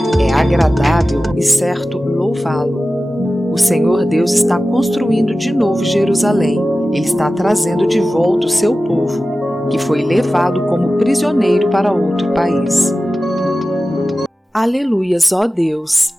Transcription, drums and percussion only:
0.05 closed hi-hat
0.13 kick, cross-stick, open hi-hat
0.29 closed hi-hat
0.37 clap
0.61 kick, open hi-hat
0.77 cross-stick, closed hi-hat
0.85 clap, open hi-hat
1.00 kick, closed hi-hat
1.09 open hi-hat
1.24 cross-stick, closed hi-hat
1.72 closed hi-hat
1.95 closed hi-hat
2.19 closed hi-hat
2.67 closed hi-hat
2.91 closed hi-hat
3.14 closed hi-hat
3.62 closed hi-hat
3.86 closed hi-hat
4.09 closed hi-hat
4.57 closed hi-hat
4.81 closed hi-hat
5.04 closed hi-hat
5.52 closed hi-hat
5.76 closed hi-hat
5.99 closed hi-hat
6.47 closed hi-hat
6.71 closed hi-hat
6.95 closed hi-hat
7.43 closed hi-hat
7.66 closed hi-hat
7.90 closed hi-hat
8.38 closed hi-hat
8.62 closed hi-hat
8.86 closed hi-hat
9.33 closed hi-hat
9.57 closed hi-hat
9.81 closed hi-hat
10.28 closed hi-hat
10.52 closed hi-hat
10.76 closed hi-hat
11.24 closed hi-hat
11.47 closed hi-hat
11.71 closed hi-hat
12.19 closed hi-hat
12.42 closed hi-hat
12.66 closed hi-hat
13.14 closed hi-hat
13.38 closed hi-hat
13.61 closed hi-hat
14.09 closed hi-hat

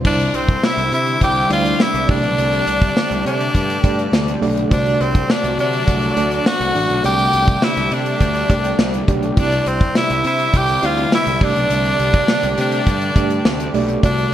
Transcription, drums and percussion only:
0.05 kick, crash
0.20 closed hi-hat
0.34 closed hi-hat
0.49 kick, closed hi-hat
0.63 snare, tambourine
0.78 closed hi-hat
0.92 closed hi-hat
1.07 closed hi-hat
1.21 kick, closed hi-hat
1.36 closed hi-hat
1.50 closed hi-hat
1.65 closed hi-hat
1.80 snare, tambourine
1.95 closed hi-hat
2.09 kick, open hi-hat
2.24 closed hi-hat
2.38 closed hi-hat
2.53 closed hi-hat
2.67 closed hi-hat
2.82 kick, closed hi-hat
2.97 snare, tambourine
3.11 closed hi-hat
3.26 closed hi-hat
3.41 closed hi-hat
3.55 kick, closed hi-hat
3.70 closed hi-hat
3.84 kick, closed hi-hat
3.99 closed hi-hat
4.13 snare, tambourine
4.28 closed hi-hat
4.43 open hi-hat
4.57 closed hi-hat
4.71 kick, closed hi-hat
4.86 closed hi-hat
5.01 closed hi-hat
5.15 kick, closed hi-hat
5.30 snare, tambourine
5.44 closed hi-hat
5.59 closed hi-hat
5.73 closed hi-hat
5.88 kick, closed hi-hat
6.02 closed hi-hat
6.17 closed hi-hat
6.31 closed hi-hat
6.46 snare, tambourine
6.61 closed hi-hat
6.75 open hi-hat
6.90 closed hi-hat
7.04 closed hi-hat
7.19 closed hi-hat
7.33 closed hi-hat
7.47 kick, closed hi-hat
7.62 snare, tambourine
7.77 closed hi-hat
7.91 closed hi-hat
8.06 closed hi-hat
8.20 kick, closed hi-hat
8.35 closed hi-hat
8.50 kick, closed hi-hat
8.64 closed hi-hat
8.79 snare, tambourine
8.94 closed hi-hat
9.08 kick, closed hi-hat
9.23 closed hi-hat
9.37 kick, closed hi-hat
9.52 closed hi-hat
9.66 closed hi-hat
9.81 kick, closed hi-hat
9.95 snare, tambourine
10.10 closed hi-hat
10.24 closed hi-hat
10.39 closed hi-hat
10.54 kick, closed hi-hat
10.68 closed hi-hat
10.83 closed hi-hat
10.97 closed hi-hat
11.12 snare, tambourine
11.27 closed hi-hat
11.41 kick, open hi-hat
11.56 closed hi-hat
11.70 closed hi-hat
11.85 closed hi-hat
11.99 closed hi-hat
12.14 kick, closed hi-hat
12.28 snare, tambourine
12.43 closed hi-hat
12.58 closed hi-hat
12.72 closed hi-hat
12.87 kick, closed hi-hat
13.01 closed hi-hat
13.16 kick, closed hi-hat
13.30 closed hi-hat
13.45 snare, tambourine
13.60 closed hi-hat
13.74 open hi-hat
13.89 closed hi-hat
14.03 kick, closed hi-hat
14.18 closed hi-hat

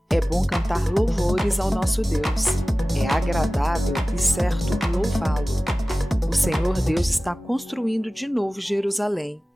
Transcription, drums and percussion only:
0.11 kick, closed hi-hat
0.22 cross-stick, closed hi-hat
0.32 open hi-hat
0.43 closed hi-hat
0.54 kick, cross-stick, clap, closed hi-hat
0.65 closed hi-hat
0.75 open hi-hat
0.86 cross-stick, closed hi-hat
0.96 kick, closed hi-hat
1.08 closed hi-hat
1.18 cross-stick, open hi-hat
1.29 closed hi-hat
1.39 kick, clap, closed hi-hat
1.51 cross-stick, closed hi-hat
1.61 open hi-hat
1.72 closed hi-hat
1.82 kick, cross-stick, closed hi-hat
1.93 closed hi-hat
2.04 open hi-hat
2.15 cross-stick, closed hi-hat
2.25 kick, clap, closed hi-hat
2.36 closed hi-hat
2.47 cross-stick, clap, open hi-hat
2.58 closed hi-hat
2.68 kick, closed hi-hat
2.79 cross-stick, closed hi-hat
2.89 open hi-hat
3.01 closed hi-hat
3.11 kick, cross-stick, clap, closed hi-hat
3.22 closed hi-hat
3.32 open hi-hat
3.44 cross-stick, closed hi-hat
3.54 kick, closed hi-hat
3.65 closed hi-hat
3.75 cross-stick, open hi-hat
3.86 closed hi-hat
3.97 kick, clap, closed hi-hat
4.08 cross-stick, closed hi-hat
4.18 open hi-hat
4.29 closed hi-hat
4.40 kick, cross-stick, closed hi-hat
4.51 closed hi-hat
4.61 open hi-hat
4.72 cross-stick, closed hi-hat
4.82 kick, clap, closed hi-hat
4.93 closed hi-hat
5.04 cross-stick, open hi-hat
5.15 closed hi-hat
5.25 kick, closed hi-hat
5.36 cross-stick, closed hi-hat
5.47 open hi-hat
5.58 closed hi-hat
5.68 kick, cross-stick, clap, closed hi-hat
5.79 closed hi-hat
5.89 clap, open hi-hat
6.01 cross-stick, closed hi-hat
6.11 kick, closed hi-hat
6.22 closed hi-hat
6.32 cross-stick, open hi-hat
6.43 closed hi-hat
6.54 kick, clap, closed hi-hat
6.65 cross-stick, closed hi-hat
6.75 open hi-hat
6.86 closed hi-hat
6.97 kick, floor tom, open hi-hat

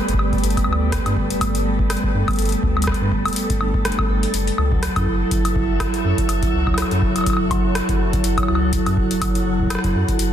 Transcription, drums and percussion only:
0.08 closed hi-hat
0.14 kick
0.19 high woodblock
0.33 kick, closed hi-hat
0.38 closed hi-hat
0.44 closed hi-hat
0.50 closed hi-hat
0.57 kick, closed hi-hat, high woodblock
0.64 high woodblock
0.73 high woodblock
0.92 kick, cross-stick, closed hi-hat
1.06 closed hi-hat, high woodblock
1.17 kick
1.30 closed hi-hat
1.41 kick, closed hi-hat, high woodblock
1.55 closed hi-hat
1.79 kick
1.90 cross-stick, closed hi-hat, high woodblock
1.97 closed hi-hat
2.04 kick
2.28 kick, closed hi-hat, high woodblock
2.31 closed hi-hat
2.33 closed hi-hat
2.36 closed hi-hat
2.39 closed hi-hat
2.42 closed hi-hat
2.45 closed hi-hat
2.49 closed hi-hat
2.52 closed hi-hat
2.63 kick
2.77 high woodblock
2.82 closed hi-hat, high woodblock
2.87 kick, cross-stick
2.92 closed hi-hat, high woodblock
3.12 kick
3.25 closed hi-hat, high woodblock
3.28 closed hi-hat
3.33 closed hi-hat
3.36 closed hi-hat
3.50 kick, closed hi-hat
3.61 high woodblock
3.74 kick
3.85 cross-stick, closed hi-hat
3.92 closed hi-hat
3.99 kick, high woodblock
4.23 closed hi-hat
4.34 closed hi-hat
4.47 closed hi-hat
4.58 high woodblock
4.72 kick
4.83 cross-stick, closed hi-hat
4.96 kick, closed hi-hat, high woodblock
5.31 kick, closed hi-hat
5.45 closed hi-hat, high woodblock
5.56 kick
5.80 kick, cross-stick, closed hi-hat, high woodblock
5.94 closed hi-hat
6.18 kick, closed hi-hat
6.29 closed hi-hat, high woodblock
6.43 kick, closed hi-hat
6.67 kick, high woodblock
6.74 cross-stick, closed hi-hat, high woodblock
6.82 high woodblock
6.91 closed hi-hat
7.02 kick
7.16 closed hi-hat, high woodblock
7.18 high woodblock
7.21 high woodblock
7.24 kick, closed hi-hat, high woodblock
7.26 high woodblock
7.30 high woodblock
7.33 high woodblock
7.37 high woodblock
7.51 kick, closed hi-hat, high woodblock
7.75 cross-stick, closed hi-hat
7.89 kick, closed hi-hat
8.13 kick, closed hi-hat
8.24 closed hi-hat
8.38 kick, closed hi-hat, high woodblock
8.43 high woodblock
8.48 high woodblock
8.55 high woodblock
8.73 kick, closed hi-hat
8.86 closed hi-hat, high woodblock
8.97 kick
9.11 closed hi-hat
9.22 kick, closed hi-hat, high woodblock
9.35 closed hi-hat
9.60 kick
9.62 kick
9.67 kick, cross-stick, closed hi-hat, high woodblock
9.75 cross-stick
9.79 cross-stick
9.84 kick, closed hi-hat
9.86 kick
9.88 kick
9.90 kick
9.93 kick
10.08 kick, closed hi-hat
10.19 closed hi-hat

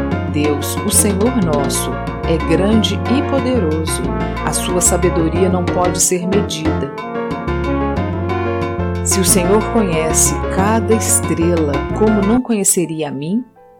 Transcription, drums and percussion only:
0.11 high conga, low timbale, low agogo
0.28 high conga
0.44 high conga, high timbale, low agogo
0.61 high conga
0.77 high conga, low agogo
0.88 low timbale
0.93 high conga
0.99 high timbale
1.10 high conga, low timbale, low agogo
1.21 low timbale
1.26 high conga, low agogo
1.42 high conga, low timbale
1.53 low timbale
1.58 high conga
1.64 low timbale
1.74 high conga, low agogo, claves
1.91 high conga
2.07 high conga, low agogo
2.23 high conga, low agogo
2.40 high conga, low conga, low agogo, claves
2.56 high conga, low conga
2.72 high conga, low agogo
2.89 high conga
3.05 high conga, low agogo, claves
3.22 high conga
3.38 high conga, low agogo, claves
3.55 high conga
3.71 high conga, low agogo
3.87 high conga, low agogo, claves
4.03 high conga, low timbale
4.20 high conga
4.36 high conga, low agogo, claves
4.53 high conga
4.69 high conga, low agogo
4.86 high conga, low agogo
5.02 high conga, low conga, low agogo, claves
5.20 high conga, low conga
5.35 high conga, low agogo
5.51 high conga
5.68 high conga, high timbale, claves
5.84 high conga, high timbale, claves
6.33 high conga, high timbale, claves
6.65 high conga, high timbale, claves
6.98 high conga, low agogo
7.15 high conga
7.31 high conga, low agogo
7.47 high conga, low agogo
7.64 high conga, low conga, low agogo
7.80 high conga
7.96 high conga, low timbale, low agogo
8.13 high conga
8.29 high conga, low agogo
8.46 high conga
8.62 high conga, low agogo
8.78 high conga
8.94 high conga, low agogo
9.11 high conga, low agogo
9.27 high conga, low timbale
9.44 high conga
9.60 high conga, low agogo
9.76 high conga
9.93 high conga, low agogo
10.09 high conga, low agogo
10.25 high conga, low conga, low agogo
10.41 high conga, low conga
10.57 high conga, low timbale, low agogo
10.91 high conga, low agogo
11.07 high conga
11.23 high conga, low agogo
11.40 high conga
11.56 high conga, high timbale, low agogo
11.73 high conga, high timbale, low agogo
11.90 high conga
12.07 low timbale
12.22 high conga, low agogo, claves

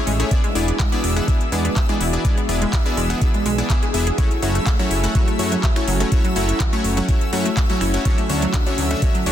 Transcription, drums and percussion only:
0.07 open hi-hat
0.20 closed hi-hat
0.31 kick, closed hi-hat
0.44 closed hi-hat
0.55 open hi-hat
0.68 closed hi-hat
0.80 kick, clap, closed hi-hat
0.92 closed hi-hat
1.04 open hi-hat
1.17 closed hi-hat
1.28 kick, closed hi-hat
1.41 closed hi-hat
1.52 open hi-hat
1.65 closed hi-hat
1.76 kick, clap, closed hi-hat
1.89 closed hi-hat
2.01 open hi-hat
2.13 closed hi-hat
2.25 kick, closed hi-hat
2.38 closed hi-hat
2.49 open hi-hat
2.62 closed hi-hat
2.73 kick, clap, closed hi-hat
2.86 closed hi-hat
2.97 open hi-hat
3.10 closed hi-hat
3.21 kick, closed hi-hat
3.34 closed hi-hat
3.46 open hi-hat
3.58 closed hi-hat
3.70 kick, clap, closed hi-hat
3.83 closed hi-hat
3.94 open hi-hat
4.07 closed hi-hat
4.18 kick, closed hi-hat
4.31 closed hi-hat
4.42 open hi-hat
4.55 closed hi-hat
4.67 kick, clap, closed hi-hat
4.79 closed hi-hat
4.91 open hi-hat
5.04 closed hi-hat
5.15 kick, closed hi-hat
5.28 closed hi-hat
5.39 open hi-hat
5.52 closed hi-hat
5.63 kick, clap, closed hi-hat
5.76 finger snap, closed hi-hat
5.88 open hi-hat
6.00 closed hi-hat
6.12 kick, closed hi-hat
6.25 closed hi-hat
6.36 open hi-hat
6.49 closed hi-hat
6.60 kick, clap, closed hi-hat
6.73 closed hi-hat
6.84 open hi-hat
6.97 closed hi-hat
7.09 kick, closed hi-hat
7.21 closed hi-hat
7.33 open hi-hat
7.45 closed hi-hat
7.57 kick, clap, closed hi-hat
7.70 closed hi-hat
7.81 finger snap, open hi-hat
7.94 closed hi-hat
8.05 kick, closed hi-hat
8.18 closed hi-hat
8.29 open hi-hat
8.42 closed hi-hat
8.54 kick, clap, closed hi-hat
8.66 closed hi-hat
8.78 open hi-hat
8.91 closed hi-hat
9.02 kick, closed hi-hat
9.15 closed hi-hat
9.26 open hi-hat

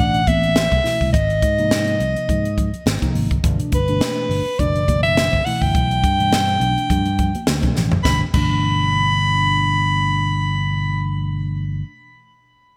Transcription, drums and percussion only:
0.14 closed hi-hat
0.27 kick, closed hi-hat, high conga
0.43 closed hi-hat
0.56 snare, closed hi-hat, high conga
0.72 kick, closed hi-hat
0.85 snare, open hi-hat
1.01 kick
1.14 kick, closed hi-hat, muted conga
1.30 closed hi-hat
1.42 kick, closed hi-hat, muted conga
1.58 closed hi-hat
1.71 snare, closed hi-hat, high conga
1.87 closed hi-hat
2.00 closed hi-hat, muted conga
2.16 closed hi-hat
2.29 kick, closed hi-hat, muted conga, low conga
2.45 closed hi-hat
2.58 kick, closed hi-hat, low conga
2.74 closed hi-hat
2.86 snare, closed hi-hat, high conga
3.02 kick, closed hi-hat
3.15 open hi-hat
3.31 kick, closed hi-hat
3.44 kick, closed hi-hat, muted conga
3.60 closed hi-hat
3.72 kick, closed hi-hat, muted conga
3.88 closed hi-hat
4.01 snare, closed hi-hat, high conga
4.31 open hi-hat, muted conga
4.59 kick, closed hi-hat, muted conga
4.76 closed hi-hat
4.88 kick, closed hi-hat, high conga
5.05 closed hi-hat
5.17 snare, closed hi-hat, high conga
5.33 kick, closed hi-hat
5.47 open hi-hat
5.62 kick
5.75 kick, closed hi-hat, muted conga
5.91 closed hi-hat
6.04 kick, closed hi-hat
6.20 closed hi-hat
6.33 snare, closed hi-hat, high conga
6.48 closed hi-hat
6.61 closed hi-hat, muted conga
6.78 closed hi-hat
6.90 kick, closed hi-hat, muted conga, low conga
7.05 closed hi-hat
7.19 kick, closed hi-hat, low conga
7.35 closed hi-hat, high conga
7.47 snare, closed hi-hat, high conga
7.63 kick, closed hi-hat, high conga
7.76 snare, low conga
7.92 floor tom, low conga
8.05 kick, snare, muted conga
8.34 kick, crash, muted conga

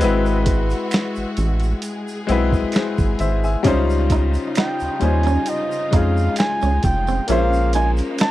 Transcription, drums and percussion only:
0.01 closed hi-hat, shaker
0.26 shaker
0.46 kick, closed hi-hat, shaker
0.70 closed hi-hat, shaker
0.91 finger snap, snare, closed hi-hat, shaker
1.16 shaker
1.37 closed hi-hat, shaker
1.60 closed hi-hat, shaker
1.82 closed hi-hat, shaker
2.08 shaker
2.29 closed hi-hat, shaker
2.52 kick, shaker
2.72 finger snap, snare, closed hi-hat, shaker
2.98 kick, shaker
3.19 closed hi-hat, shaker
3.44 shaker
3.64 kick, closed hi-hat, shaker
3.90 shaker
4.10 kick, closed hi-hat, shaker
4.34 closed hi-hat, shaker
4.55 finger snap, snare, closed hi-hat, shaker
4.80 shaker
5.01 closed hi-hat, shaker
5.23 closed hi-hat, shaker
5.46 closed hi-hat, shaker
5.72 shaker
5.93 kick, closed hi-hat, shaker
6.17 shaker
6.36 finger snap, snare, closed hi-hat, shaker
6.62 shaker
6.83 kick, closed hi-hat, shaker
7.07 shaker
7.28 closed hi-hat, shaker
7.53 shaker
7.73 closed hi-hat, shaker
7.97 closed hi-hat, shaker
8.18 finger snap, snare, closed hi-hat, shaker

